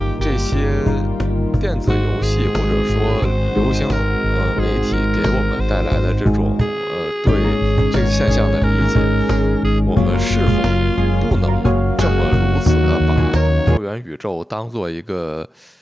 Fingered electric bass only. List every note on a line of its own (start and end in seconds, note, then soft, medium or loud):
0.19 0.43 G1 loud
0.52 0.77 G1 medium
0.86 1.11 G1 medium
1.20 1.44 G1 medium
1.54 1.78 G1 medium
1.87 2.12 G#1 loud
2.21 2.45 G#1 loud
2.55 2.79 G#1 loud
2.89 3.13 G#1 medium
3.22 3.46 G#1 loud
3.56 3.80 G#1 medium
3.90 4.14 G#1 medium
4.24 4.48 G#1 medium
4.58 4.82 G#1 loud
4.91 5.15 G#1 medium
5.25 5.49 G#1 loud
5.58 5.83 G#1 medium
5.92 6.16 G#1 loud
6.26 6.50 G#1 medium
7.27 7.51 G#1 loud
7.61 7.85 G#1 medium
7.95 8.19 G#1 loud
8.28 8.52 G#1 loud
8.62 8.86 G#1 loud
8.95 9.20 G#1 medium
9.29 9.53 G#1 loud
9.63 9.87 G#1 medium
9.97 10.21 F#1 loud
10.30 10.54 F#1 loud
10.64 10.88 F#1 loud
10.97 11.22 F#1 medium
11.31 11.55 F#1 loud
11.65 11.89 F#1 loud
11.98 12.23 F#1 loud
12.32 12.57 F#1 loud
12.66 12.90 D#2 loud
13.00 13.24 D#2 loud
13.34 13.58 D#2 loud
13.67 13.77 D#2 loud